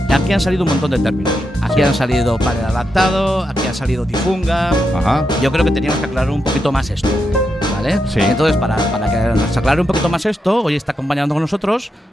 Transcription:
Already playing: F5
0.09 A#1 F3 A#3 C#4, kick, snare, closed hi-hat
0.24 closed hi-hat
0.38 kick, closed hi-hat
0.52 C#2
0.66 F2, snare, closed hi-hat
0.95 C2 D#3 G3 C4, kick, closed hi-hat
1.25 C5, snare, closed hi-hat
1.54 A#1, kick, closed hi-hat
1.69 D#5
1.83 C2, snare, closed hi-hat
2.11 G1 F5, kick, closed hi-hat
2.26 F#1, closed hi-hat
2.40 F1 F3 G#3 C4, kick, snare, closed hi-hat
2.55 closed hi-hat
2.69 kick, closed hi-hat
2.83 G#1
2.98 G#1, snare, closed hi-hat
3.27 C2, closed hi-hat
3.56 snare, closed hi-hat
3.85 A#1, kick, closed hi-hat
4.13 C2, snare, closed hi-hat
4.43 C2, kick, snare, closed hi-hat
4.56 B1, closed hi-hat
4.71 A#1 F3 A#3 C#4 C#5, kick, snare, closed hi-hat
4.87 closed hi-hat
5.00 kick, closed hi-hat
5.15 C#2 D#5
5.29 C#2, snare, closed hi-hat
5.52 A#4
5.58 C2 D#3 G3 C4 G4, kick, closed hi-hat
5.88 snare, closed hi-hat
6.17 A#1, kick, closed hi-hat
6.45 C2, snare, closed hi-hat
6.75 G1, kick, closed hi-hat
6.89 F#1
7.03 F1 F3 G#3 C4, kick, snare, closed hi-hat
7.07 G#4
7.19 closed hi-hat
7.32 C5, kick, closed hi-hat
7.47 G#1
7.61 G#1, snare, closed hi-hat
7.90 C2 D#5, closed hi-hat
8.19 F5, snare, closed hi-hat
8.48 A#1 F3 G#3 C4 D#5, kick, closed hi-hat
8.77 C2 F5, snare, closed hi-hat
8.91 D#5
9.05 C2 F5, kick, closed hi-hat
9.20 B1
9.34 A#1 F3 A#3 C#4, kick, snare, closed hi-hat
9.64 kick, closed hi-hat
9.79 C#2
9.93 C#2, snare, closed hi-hat

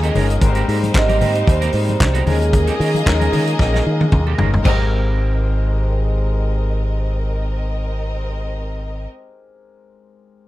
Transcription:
Already playing: D#3 G#3 A#3 C#4 D#4 F4 G#4 A#4 D#5
0.03 C#4 G#4 A#4, closed hi-hat
0.14 G1 G#3 C#4 D#4 G#4 A#4, open hi-hat, high conga, low conga
0.30 closed hi-hat
0.40 G#1 G3 G#3 A#3 C4 D#4 G4 A#4 C5, muted clean electric guitar stroke, kick, closed hi-hat, low conga
0.55 C4 G4 A#4, closed hi-hat
0.66 G#2 C4 G4 A#4, open hi-hat
0.83 closed hi-hat, high conga
0.94 G#1 G#3 C4 G4 A#4 D#5, muted clean electric guitar stroke, kick, snare, clap, muted conga
1.08 C4 G4 A#4, closed hi-hat, muted conga, high conga
1.20 G#2 C4 G4 A#4, open hi-hat, low conga
1.35 closed hi-hat
1.46 D#2 C5, muted clean electric guitar stroke, kick, closed hi-hat, muted conga
1.61 C4 G4 A#4, closed hi-hat, muted conga
1.73 G#2, open hi-hat
1.87 muted clean electric guitar stroke, closed hi-hat, high conga
1.99 C2, muted clean electric guitar stroke, kick, snare, clap, muted conga
2.13 C4 G4 A#4, closed hi-hat, muted conga
2.25 D#2 D#3 G#3 A#3 C#4 D#4 F4 G#4 A#4 D#5, open hi-hat, high conga, low conga
2.30 G#4
2.40 muted clean electric guitar stroke, closed hi-hat
2.52 muted clean electric guitar stroke, kick, closed hi-hat, muted conga, low conga
2.67 C#4 G#4 A#4, closed hi-hat, muted conga
2.79 D#3 C#4 G#4 A#4, open hi-hat
2.95 closed hi-hat, high conga
3.05 D#2 G#3 C#4 D#4 A#4, muted clean electric guitar stroke, kick, snare, clap
3.20 C#4 G#4 A#4, closed hi-hat, muted conga, high conga
3.31 D#3 C#4 G#4 A#4, open hi-hat, low conga
3.47 closed hi-hat
3.58 A#1, muted clean electric guitar stroke, kick, snare
3.73 C#4 G#4 A#4, snare, muted conga
3.87 D#3
4.00 muted clean electric guitar stroke, high tom, high conga
4.12 D#2, muted clean electric guitar stroke, kick, mid tom
4.27 C#4 G#4 A#4, muted conga
4.38 G1 G#3 C#4 D#4 G#4 A#4, floor tom, high conga, low conga
4.54 floor tom
4.62 G#1 G#3 C4 D#4 G4 A#4 C5 D#5, kick, crash, high conga
4.66 G4 A#4

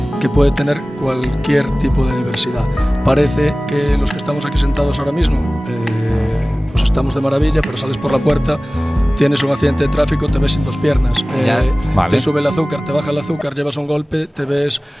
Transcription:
Already playing: B2 E3 F#3 A3 C#4 E4 F#4 B4 E5 B5
0.13 G#3 A3 G#4
0.35 A1, kick
0.57 F#3 A3 E4, finger snap
1.02 G#1
1.24 G#1, finger snap
1.45 A3 A4
1.68 F#1
1.90 F#3, kick
2.11 B3 B4
2.34 E4, finger snap
2.57 F#1
2.77 B1 B2 D#4 G#4 D#5 F#5, kick
3.22 B2 D#3 F#3 B3 D#4
3.67 G#3
3.88 C#2, kick
4.11 F#3 G#3 D#4, finger snap
4.55 B1, kick
4.77 B1, finger snap
5.21 D#2, kick
5.43 F#3
5.87 D#4, finger snap
6.09 C#2
6.32 G#1
6.75 A1 A2 E4 C#5 G#5 C#6, kick
7.20 C#4
7.41 G#1, kick
7.63 G#3 C#4 E4, finger snap
8.07 E1 C#3 G#3 B3
8.30 E1, finger snap
8.52 E2 A5
8.74 E2
8.96 G#3, kick
9.40 E4, finger snap
9.62 E2
9.84 G1
10.28 G#1 G#2 D#3 F#3 C4 D#4 G#4 F#5 C6, kick, closed hi-hat
10.50 closed hi-hat
10.72 C4, closed hi-hat
10.94 F#1, kick, closed hi-hat
11.16 F#3 C4 D#4, finger snap, closed hi-hat
11.39 closed hi-hat
11.61 G#1, kick, closed hi-hat
11.83 G#1, closed hi-hat
12.49 F#3
12.93 D#4

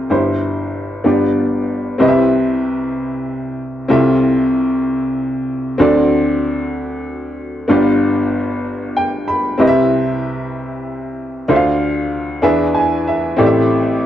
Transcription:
Already playing: C2 C3 F4 A4 C5
0.10 G1 G2 E4 G4 C5
1.04 G1 G2 B3 D4 F4 G4 D5
1.98 C2 C3 C4 E4 G4 B4 D#5
2.08 E5
3.88 C2 C3 C4 E4 F4 A4 E5
5.78 D2 D3 C4 D4 F#4 A4 D5
7.68 G1 G2 B3 D4 F4 G4 D5
8.96 G5
9.28 B5
9.58 C2 C3 C4 E4 G4 B4 D#5
9.67 E5
11.48 D2 D3 D4 F4 A4 C5 E5
11.56 F5
12.42 E2 E3 D4 E4 G#4 B4 E5
12.74 G#5
13.07 E5
13.37 A1 A2 C4 E4 G4 A4 D5
13.46 E5

